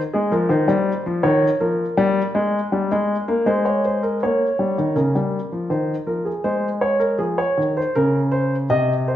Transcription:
0.13 G#3 G#4
0.32 F3 A#4
0.49 D#3 C5
0.68 G3
1.06 F3
1.23 D#3 C#5
1.60 F3 A#4
1.97 G3
2.35 G#3
2.72 G3
2.92 G#3
3.28 A#3
3.46 G#3 C5
3.65 C#5
3.85 C5
4.03 A#4
4.23 A#3 C#5
4.59 G3
4.78 D#3
4.96 C#3 A#4
5.15 G3
5.52 F3
5.70 D#3 C5
6.06 F3 A#4
6.25 G#4
6.44 G#3 C5
6.81 C#5
7.00 A#4
7.18 F3 G#4
7.38 C#5
7.57 D#3
7.77 C5
7.95 C#3 A#4
8.32 C5
8.70 C3 D#5
9.08 C5

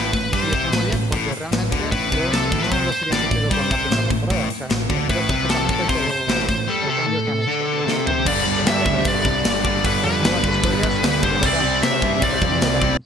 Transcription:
Already playing: A1 A2 B4
0.13 A1 A2, kick, open hi-hat
0.33 G2 G3 C5, kick, open hi-hat
0.53 C2 C3, kick, open hi-hat
0.72 A1 A2 B4, snare, open hi-hat
0.92 A1 A2, kick, open hi-hat
1.12 A1 A2, kick, open hi-hat
1.32 muted distorted electric guitar stroke, muted overdriven electric guitar stroke, open hi-hat
1.51 A1 A2, snare, open hi-hat
1.72 D2 D3, kick, open hi-hat
1.91 A1 A2 B4, kick, open hi-hat
2.11 C2 C3, kick, open hi-hat
2.33 A4, snare, open hi-hat
2.52 A1 A2, kick, open hi-hat
2.63 B4, snare
2.72 C2 C3 C5, kick, open hi-hat
2.91 muted distorted electric guitar stroke, muted overdriven electric guitar stroke, open hi-hat
3.03 C5
3.11 A1 A2 D5, snare, open hi-hat
3.31 A1 A2, kick, open hi-hat
3.50 G2 G3 C5, kick, open hi-hat
3.70 C2 C3, kick, open hi-hat
3.90 A1 A2, snare, open hi-hat
4.10 A1 A2, kick, open hi-hat
4.30 A1 A2, kick, open hi-hat
4.50 muted distorted electric guitar stroke, muted overdriven electric guitar stroke, open hi-hat
4.70 A1 A2, snare, open hi-hat
4.89 D2 D3, kick, open hi-hat
5.09 A1 A2 B4, kick, open hi-hat
5.29 C2 C3, kick, open hi-hat
5.49 A4, snare, open hi-hat
5.69 A1 A2, kick, open hi-hat
5.89 C2 C3 C5, kick, open hi-hat
6.08 C5, muted picked electric bass stroke, muted distorted electric guitar stroke, muted overdriven electric guitar stroke, open hi-hat
6.28 A1 A2, snare, open hi-hat
6.40 snare
6.48 A1 A2, kick, open hi-hat
6.68 G3 A4
6.88 C3 A4
7.07 A2
7.27 A2
7.47 D3
7.86 C3, snare
8.07 C5, floor tom
8.25 G1 G2 D3 G3 B3 D4 A4 D5, kick, crash
8.46 G1
8.66 G2 E5, snare, open hi-hat
8.86 D2, kick
9.04 G1 G2 D3 G3 B3 D4 D5, kick, open hi-hat
9.25 C2, kick
9.44 G1, snare, open hi-hat
9.64 G1 G2 D3 G3, kick
9.84 G1 G2 D3 G3 B3 D4 B4, kick, open hi-hat
10.05 F2 B4
10.24 G1, snare, open hi-hat
10.44 G1, kick
10.63 G1 G2 D3 G3 B3 D4, kick, open hi-hat
10.83 G1, kick
11.03 D2, snare, open hi-hat
11.22 G1 G2 D3 G3 C5, kick
11.42 C2 C3 G3 C4 E4 G4 D5, kick, crash
11.46 D5
11.63 C2
11.83 C3 E5, snare, open hi-hat
12.02 G2, kick
12.21 C2 C3 G3 C4 E4 D5, kick, open hi-hat
12.42 F2, kick
12.61 C2, snare, open hi-hat
12.81 C2 C3 G3 C4, kick

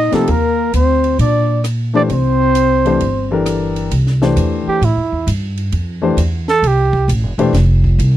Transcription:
Already playing: D#4 D#5
0.11 C3 F3 A3 A#3 D#4 G4 A4, muted upright bass stroke, snare, ride
0.27 D#2 A#3 A#4, ride
0.73 D2 C4 C5, hi-hat pedal, ride
1.04 ride
1.19 A#2 D4 D5, ride
1.64 cross-stick, hi-hat pedal, ride
1.93 E3 A3 D4 G4 C5 D5
2.09 C2 C4 C5, ride
2.55 hi-hat pedal, ride
2.85 E3 A3 D4 G4 C5, ride
3.00 G1, ride
3.31 E3 D4 G4 A4 A#4
3.46 cross-stick, hi-hat pedal, ride
3.76 ride
3.91 C2, ride
4.07 snare
4.22 E3 A3 D4 G4 C5, snare
4.36 E2, hi-hat pedal, ride
4.67 G4, muted upright bass stroke
4.81 A2 E4, ride
4.96 F2
5.12 E2
5.27 G2, hi-hat pedal, ride
5.57 ride
5.72 F2, ride
6.02 E3 A3 D4 G4 C5
6.17 E2, hi-hat pedal, ride
6.48 A4, snare
6.62 C2, ride
6.67 G4
6.93 kick
7.08 A1, hi-hat pedal, ride
7.23 F1
7.38 E1 E3 A3 D4 G4 C5, ride
7.53 F1, snare, ride
7.84 kick
7.99 C2, hi-hat pedal, ride

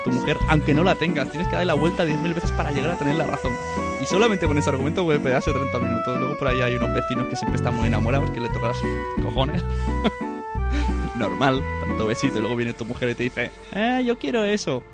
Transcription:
0.07 F#3 A#3 C#4 E4 A#4
0.24 B4
0.41 B1
0.74 F#3 A3 B3 D4
1.08 F#3 A3 B3 D4
1.28 F#4
1.35 A4
1.42 B1 A4
1.69 C#5
1.76 F#3 A3 B3 D4 B4
2.09 F#3 A3 B3 D4 A4
2.43 B1 G4
2.68 A4
2.75 G3 B3 D4 F#4 G4
2.92 A4
3.09 G3 B3 D4 F#4 B4
3.29 G4
3.36 B4
3.44 E2 B4
3.76 G3 B3 D4 E4 C#5
4.10 G3 B3 D4 E4 B4
4.45 F#2 A#4
4.79 F#3 A#3 C#4 E4
5.13 F#3 A#3 C#4 E4
5.31 A#4
5.40 C#5
5.47 F#2 C#5
5.81 F#3 A#3 C#4 E4 E5
6.14 F#3 A#3 C#4 E4 D5
6.33 C#5
6.42 D5
6.48 B1 D5
6.82 A3 B3 D4 F#4 E5
7.15 A3 B3 D4 F#4 D5
7.34 F#4
7.42 A4
7.47 F#1 F#3 B3 D4 F#4 A4
7.81 F#1 A#3 C#4 E4 F#4 B4
8.02 B4 C#5
8.10 C#5
8.15 A#3 C#4 E4 F#4 B4
8.36 A#4
8.49 B1 B4
8.82 A3 B3 D4 F#4
9.17 A1 A3 B3 D4 F#4
9.36 B1 F#4
9.47 A4
9.52 B1 A4
9.87 A3 B3 D4 F#4 B4
10.21 A3 B3 D4 F#4 A4
10.55 B1 G4
10.82 A4
10.88 G3 B3 D4 F#4 G4
11.22 G3 B3 D4 F#4 B4
11.42 G4
11.49 B4
11.56 E2 B4
11.89 G3 B3 D4 E4 C#5
12.23 G3 B3 D4 E4 B4

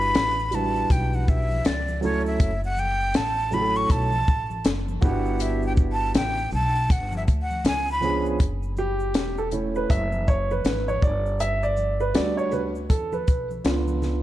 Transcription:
Already playing: G1 G3 D4 E4 F#4 B4 B5
0.01 shaker
0.15 A1, snare, closed hi-hat, shaker
0.39 shaker
0.51 G3 D4 E4, closed hi-hat, low conga, shaker
0.53 F#4 B4 A5, shaker
0.75 shaker
0.90 B1 G5, kick, closed hi-hat, shaker
1.13 F#5, high conga, shaker
1.28 E5, kick, shaker
1.51 high conga, shaker
1.65 C#2 D5, snare, closed hi-hat, high conga, shaker
1.88 high conga, shaker
2.01 F#3 A3 C#4 E4 A4 C#5, low conga, shaker
2.26 E5, shaker
2.40 F#1, kick, closed hi-hat, shaker
2.63 F#5, shaker
2.77 G5, high conga, shaker
3.01 shaker
3.14 A1 A5, snare, closed hi-hat, shaker
3.38 shaker
3.51 F#3 A3 C#4, low conga, shaker
3.53 E4 G4 B5, shaker
3.61 A4
3.75 C#6, shaker
3.90 B1 A5, kick, closed hi-hat, shaker
4.12 high conga, shaker
4.28 A1, kick, shaker
4.50 high conga, shaker
4.64 F#1, snare, closed hi-hat, high conga, shaker
4.88 high conga, shaker
5.01 G1 B3 D4 E4 F#4 G4 F#5, kick, low conga, shaker
5.26 shaker
5.39 E5, closed hi-hat, shaker
5.62 shaker
5.67 G5
5.77 kick, shaker
5.92 A5
6.00 shaker
6.15 A1 G5, snare, closed hi-hat, low conga, shaker
6.38 shaker
6.51 B1 A5, low conga, shaker
6.75 shaker
6.89 G1 F#5, kick, closed hi-hat, shaker
7.12 high conga, shaker
7.17 E5
7.28 D2, kick, closed hi-hat, shaker
7.42 F#5
7.51 high conga, shaker
7.64 C#2 G#5, snare, closed hi-hat, high conga, shaker
7.88 B5, shaker
8.01 F3 B3 C#4 D4 G#4, low conga, shaker
8.26 shaker
8.39 F#1, kick, closed hi-hat, shaker
8.63 shaker
8.77 G4, high conga, shaker
9.00 shaker
9.14 E1, snare, closed hi-hat, shaker
9.38 A4, shaker
9.51 A3 C#4 E4, closed hi-hat, low conga, shaker
9.75 B4, shaker
9.90 F#1 E5, kick, closed hi-hat, shaker
10.12 high conga, shaker
10.28 C#5, kick, shaker
10.51 B4, high conga, shaker
10.65 G#1, snare, closed hi-hat, high conga, shaker
10.88 C#5, high conga, shaker
11.02 G1 D5, kick, low conga, shaker
11.26 shaker
11.40 E5, closed hi-hat, shaker
11.63 D5, shaker
11.77 high conga, shaker
12.00 B4, shaker
12.14 D2 G3 D4 F#4 D5, snare, closed hi-hat, shaker
12.37 C#5, shaker
12.51 B4, low conga, shaker
12.75 shaker
12.90 E2 A4, kick, closed hi-hat, shaker
13.12 B4, high conga, shaker
13.28 B1, kick, closed hi-hat, shaker
13.51 high conga, shaker
13.64 C#2 B3 D4 F4, snare, closed hi-hat, high conga, shaker
13.88 high conga, shaker
14.02 snare, low conga, shaker

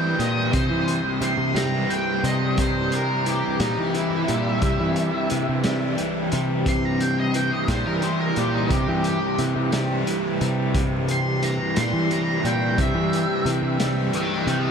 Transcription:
Already playing: C2 G2 C3 E3 G3 G5
0.19 A#2 G3 D#5, closed hi-hat
0.38 C3
0.52 C3 E3 G3 G4 C5, kick, closed hi-hat
0.71 E3
0.88 closed hi-hat
1.00 C2
1.21 C3 E3 C6, closed hi-hat
1.37 C3
1.55 C3 G3 A#5, snare, closed hi-hat
1.62 G2
1.90 E3 G5, closed hi-hat
2.24 C3 G3 D#5, closed hi-hat
2.58 C3 C5, kick, closed hi-hat
2.87 C3
2.92 A#4, closed hi-hat
3.26 E3 G4, closed hi-hat
3.46 C2
3.60 A#2 G3 D#4, snare, closed hi-hat
3.77 E3
3.94 E3 E4, closed hi-hat
4.08 G2
4.28 A#2 G3, closed hi-hat
4.62 C3, kick, closed hi-hat
4.70 C3
4.80 E3
4.96 closed hi-hat
5.30 C3 E3, closed hi-hat
5.35 C3
5.49 C3
5.64 C3 G3, snare, closed hi-hat
5.98 C2 E3, closed hi-hat
6.32 C3 G3, closed hi-hat
6.61 G2
6.66 C3 C6, kick, closed hi-hat
6.85 A#5
7.00 G5, closed hi-hat
7.20 C3 D#5
7.34 E3 G5, closed hi-hat
7.53 D#5
7.68 A#2 G3 C5, kick, snare, closed hi-hat
7.84 C3 E3 A#4
8.02 E3 C5, closed hi-hat
8.21 A#4
8.36 A#2 G3 G4, closed hi-hat
8.46 C2
8.54 D#4
8.70 C3 G4, kick, closed hi-hat
8.89 E3
9.04 G2 G4, closed hi-hat
9.39 C3 E3, closed hi-hat
9.56 C3
9.69 C3, snare, closed hi-hat
9.74 G3
10.07 E3, closed hi-hat
10.33 C3
10.41 C3 G3, closed hi-hat
10.75 C3, kick, closed hi-hat
10.94 C2
11.08 C6, closed hi-hat
11.43 E3 A#5, closed hi-hat
11.55 G2
11.76 A#2 G3 C6, snare, closed hi-hat
11.93 E3
12.11 E3 A#5, closed hi-hat
12.20 C3
12.44 A#2 G3 G5, closed hi-hat
12.78 C3 E5, kick, closed hi-hat
12.94 E3
13.13 closed hi-hat
13.45 C2 C3 E3, closed hi-hat
13.63 C3
13.80 C3 G3, snare, closed hi-hat
14.06 G2
14.13 E3 D#5 G5, closed hi-hat
14.47 C3 G3 D#5 G5, closed hi-hat
14.67 C3

